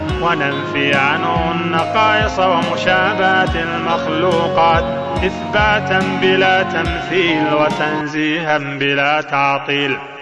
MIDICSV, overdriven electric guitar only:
0, 0, Header, 1, 2, 480
1, 0, Start_track
1, 0, Tempo, 845070
1, 54, Time_signature, 4, 2, 24, 8
1, 4551, End_track
2, 0, Start_track
2, 0, Title_t, "Overdriven electric guitar"
2, 0, Program_c, 0, 29
2, 0, Note_on_c, 0, 61, 52
2, 0, Note_on_c, 0, 63, 53
2, 52, Note_on_c, 0, 44, 78
2, 57, Note_off_c, 0, 63, 0
2, 59, Note_on_c, 0, 51, 84
2, 62, Note_off_c, 0, 61, 0
2, 63, Note_on_c, 0, 54, 90
2, 66, Note_on_c, 0, 60, 95
2, 69, Note_on_c, 0, 63, 106
2, 285, Note_off_c, 0, 63, 0
2, 292, Note_on_c, 0, 63, 58
2, 293, Note_off_c, 0, 44, 0
2, 296, Note_off_c, 0, 60, 0
2, 297, Note_off_c, 0, 51, 0
2, 299, Note_off_c, 0, 54, 0
2, 303, Note_on_c, 0, 60, 56
2, 312, Note_on_c, 0, 54, 47
2, 529, Note_on_c, 0, 51, 65
2, 533, Note_off_c, 0, 63, 0
2, 534, Note_off_c, 0, 54, 0
2, 539, Note_off_c, 0, 60, 0
2, 541, Note_on_c, 0, 54, 59
2, 547, Note_on_c, 0, 60, 67
2, 556, Note_on_c, 0, 63, 65
2, 762, Note_off_c, 0, 63, 0
2, 769, Note_on_c, 0, 63, 58
2, 772, Note_off_c, 0, 51, 0
2, 775, Note_off_c, 0, 60, 0
2, 778, Note_off_c, 0, 54, 0
2, 781, Note_on_c, 0, 60, 51
2, 791, Note_on_c, 0, 54, 44
2, 1011, Note_off_c, 0, 63, 0
2, 1012, Note_on_c, 0, 44, 77
2, 1013, Note_off_c, 0, 54, 0
2, 1018, Note_off_c, 0, 60, 0
2, 1018, Note_on_c, 0, 51, 81
2, 1020, Note_on_c, 0, 54, 83
2, 1024, Note_on_c, 0, 60, 90
2, 1029, Note_on_c, 0, 63, 96
2, 1243, Note_off_c, 0, 63, 0
2, 1250, Note_on_c, 0, 63, 52
2, 1253, Note_off_c, 0, 44, 0
2, 1254, Note_off_c, 0, 60, 0
2, 1256, Note_off_c, 0, 51, 0
2, 1257, Note_off_c, 0, 54, 0
2, 1261, Note_on_c, 0, 60, 45
2, 1272, Note_on_c, 0, 54, 40
2, 1488, Note_on_c, 0, 51, 68
2, 1491, Note_off_c, 0, 54, 0
2, 1492, Note_off_c, 0, 63, 0
2, 1498, Note_off_c, 0, 60, 0
2, 1498, Note_on_c, 0, 54, 62
2, 1504, Note_on_c, 0, 60, 68
2, 1510, Note_on_c, 0, 63, 68
2, 1722, Note_off_c, 0, 63, 0
2, 1729, Note_on_c, 0, 63, 62
2, 1731, Note_off_c, 0, 51, 0
2, 1732, Note_off_c, 0, 60, 0
2, 1736, Note_off_c, 0, 54, 0
2, 1739, Note_on_c, 0, 60, 57
2, 1751, Note_on_c, 0, 54, 50
2, 1966, Note_on_c, 0, 42, 91
2, 1970, Note_on_c, 0, 49, 93
2, 1972, Note_off_c, 0, 63, 0
2, 1974, Note_off_c, 0, 60, 0
2, 1977, Note_on_c, 0, 58, 96
2, 1981, Note_on_c, 0, 61, 104
2, 1983, Note_off_c, 0, 54, 0
2, 2202, Note_off_c, 0, 61, 0
2, 2209, Note_on_c, 0, 61, 55
2, 2210, Note_off_c, 0, 42, 0
2, 2212, Note_off_c, 0, 49, 0
2, 2213, Note_off_c, 0, 58, 0
2, 2220, Note_on_c, 0, 58, 53
2, 2230, Note_on_c, 0, 53, 48
2, 2451, Note_off_c, 0, 61, 0
2, 2451, Note_on_c, 0, 49, 67
2, 2457, Note_off_c, 0, 58, 0
2, 2462, Note_off_c, 0, 53, 0
2, 2467, Note_on_c, 0, 58, 65
2, 2471, Note_on_c, 0, 61, 63
2, 2686, Note_off_c, 0, 61, 0
2, 2692, Note_off_c, 0, 49, 0
2, 2693, Note_on_c, 0, 61, 52
2, 2699, Note_off_c, 0, 58, 0
2, 2706, Note_on_c, 0, 58, 54
2, 2717, Note_on_c, 0, 53, 44
2, 2933, Note_off_c, 0, 61, 0
2, 2933, Note_on_c, 0, 42, 89
2, 2935, Note_off_c, 0, 53, 0
2, 2938, Note_on_c, 0, 49, 81
2, 2940, Note_off_c, 0, 58, 0
2, 2941, Note_on_c, 0, 53, 86
2, 2948, Note_on_c, 0, 58, 92
2, 2951, Note_on_c, 0, 61, 89
2, 3165, Note_off_c, 0, 61, 0
2, 3172, Note_on_c, 0, 61, 59
2, 3174, Note_off_c, 0, 42, 0
2, 3176, Note_off_c, 0, 49, 0
2, 3178, Note_off_c, 0, 53, 0
2, 3179, Note_off_c, 0, 58, 0
2, 3186, Note_on_c, 0, 58, 49
2, 3194, Note_on_c, 0, 53, 42
2, 3413, Note_off_c, 0, 61, 0
2, 3414, Note_on_c, 0, 49, 63
2, 3416, Note_off_c, 0, 53, 0
2, 3420, Note_off_c, 0, 58, 0
2, 3423, Note_on_c, 0, 53, 59
2, 3431, Note_on_c, 0, 58, 73
2, 3438, Note_on_c, 0, 61, 72
2, 3653, Note_off_c, 0, 61, 0
2, 3654, Note_off_c, 0, 49, 0
2, 3659, Note_off_c, 0, 53, 0
2, 3660, Note_on_c, 0, 61, 55
2, 3662, Note_off_c, 0, 58, 0
2, 3671, Note_on_c, 0, 58, 60
2, 3681, Note_on_c, 0, 53, 52
2, 3896, Note_off_c, 0, 53, 0
2, 3897, Note_off_c, 0, 61, 0
2, 3897, Note_on_c, 0, 49, 84
2, 3903, Note_off_c, 0, 58, 0
2, 3903, Note_on_c, 0, 53, 91
2, 3907, Note_on_c, 0, 56, 89
2, 3912, Note_on_c, 0, 60, 92
2, 3913, Note_on_c, 0, 68, 92
2, 4129, Note_off_c, 0, 68, 0
2, 4136, Note_off_c, 0, 49, 0
2, 4136, Note_on_c, 0, 68, 62
2, 4139, Note_off_c, 0, 53, 0
2, 4140, Note_off_c, 0, 56, 0
2, 4143, Note_off_c, 0, 60, 0
2, 4151, Note_on_c, 0, 60, 54
2, 4161, Note_on_c, 0, 56, 53
2, 4374, Note_on_c, 0, 53, 59
2, 4375, Note_off_c, 0, 56, 0
2, 4375, Note_off_c, 0, 68, 0
2, 4382, Note_off_c, 0, 60, 0
2, 4382, Note_on_c, 0, 56, 69
2, 4389, Note_on_c, 0, 60, 63
2, 4396, Note_on_c, 0, 68, 75
2, 4551, Note_off_c, 0, 53, 0
2, 4551, Note_off_c, 0, 56, 0
2, 4551, Note_off_c, 0, 60, 0
2, 4551, Note_off_c, 0, 68, 0
2, 4551, End_track
0, 0, End_of_file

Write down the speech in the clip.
وننفي عنه النقائص ومشابهة المخلوقات إثباتا بلا تمثيل وتنزيها بلا تعطيل